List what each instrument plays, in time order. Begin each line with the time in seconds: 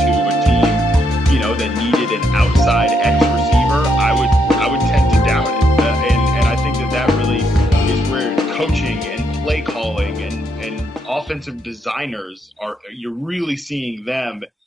Already playing: fingered electric bass D2, string machine D3 A3 C4 F4, tine electric piano A3 C4 D4 F4 C5, string section A4 A5, vibraphone F5
0.13 closed hi-hat
0.31 closed hi-hat
0.45 fingered electric bass A1, kick, closed hi-hat
0.63 snare
0.79 closed hi-hat
0.94 fingered electric bass D2, kick, closed hi-hat
1.11 closed hi-hat
1.26 kick, closed hi-hat
1.42 closed hi-hat
1.59 closed hi-hat
1.76 snare, closed hi-hat
1.91 string section C5 C6, snare
2.08 closed hi-hat
2.23 fingered electric bass B1, closed hi-hat
2.39 kick, snare, closed hi-hat
2.54 fingered electric bass A#1, string machine G3 A#3 D4, tine electric piano A#3 D4 F4 G4, string section A#4 A#5, kick, closed hi-hat
2.58 tine electric piano C5, vibraphone F5
2.71 closed hi-hat
2.88 closed hi-hat
3.04 fingered electric bass D2, closed hi-hat
3.21 snare
3.37 closed hi-hat
3.52 fingered electric bass C2, vibraphone A5, kick, closed hi-hat
3.69 closed hi-hat
3.84 vibraphone G5, closed hi-hat
4.00 closed hi-hat
4.17 closed hi-hat
4.32 kick, closed hi-hat
4.48 fingered electric bass A#1, string machine G#3 C#4, tine electric piano A#3 C#4 F4 G#4 C5, string section A#4 A#5, snare
4.65 closed hi-hat
4.80 fingered electric bass A#1, closed hi-hat
4.97 kick, closed hi-hat
5.11 fingered electric bass A1, tine electric piano A3 C4 E4 G4 C5, string machine A3 C4 G4, string section C5 C6, kick, closed hi-hat
5.28 closed hi-hat
5.45 closed hi-hat
5.61 fingered electric bass D2, kick, closed hi-hat
5.79 snare
5.94 closed hi-hat
6.09 fingered electric bass C2, kick, closed hi-hat
6.26 closed hi-hat
6.42 kick, closed hi-hat
6.58 closed hi-hat
6.74 closed hi-hat
6.90 snare, closed hi-hat
7.06 fingered electric bass G#1, tine electric piano G#3 B3 D#4 F#4 A#4, string machine G#3 B3 F#4 A#4, string section G#4 G#5, snare
7.24 closed hi-hat
7.39 fingered electric bass G#1, open hi-hat
7.56 kick, snare, closed hi-hat
7.71 fingered electric bass G1, tine electric piano G3 A#3 D4 F4 A4, string machine G3 A#3 G4 A5, string section D4 A#4 F5, kick, crash
7.87 closed hi-hat
8.05 closed hi-hat
8.20 closed hi-hat
8.38 snare
8.54 closed hi-hat
8.69 fingered electric bass A1, kick, closed hi-hat
8.86 closed hi-hat
9.01 muted fingered electric bass stroke, closed hi-hat
9.17 fingered electric bass D2, closed hi-hat
9.34 closed hi-hat
9.50 kick, closed hi-hat
9.68 snare
9.83 fingered electric bass E2, closed hi-hat
9.96 fingered electric bass D2, string machine D3 A3 C4, tine electric piano C4 D4 E4 F4 A4, string section F4 D5 A5, kick, closed hi-hat
10.15 snare, closed hi-hat
10.30 closed hi-hat
10.45 closed hi-hat
10.63 closed hi-hat
10.78 kick, closed hi-hat
10.96 snare
11.12 closed hi-hat
11.27 fingered electric bass E2, kick, closed hi-hat
11.43 closed hi-hat
11.58 kick, closed hi-hat
11.75 closed hi-hat
11.91 muted fingered electric bass stroke, closed hi-hat
12.08 fingered electric bass F2, snare, closed hi-hat
12.23 tine electric piano F3 C4 D4 E4 A4, snare
12.40 fingered electric bass D2, closed hi-hat
12.55 fingered electric bass D#2, closed hi-hat
12.72 kick, snare, closed hi-hat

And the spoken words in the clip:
to a team, you know, that needed an outside X receiver? I would I would tend to doubt it, uh, and and I think that that really is where coaching and play calling and and offensive designers are. You're really seeing them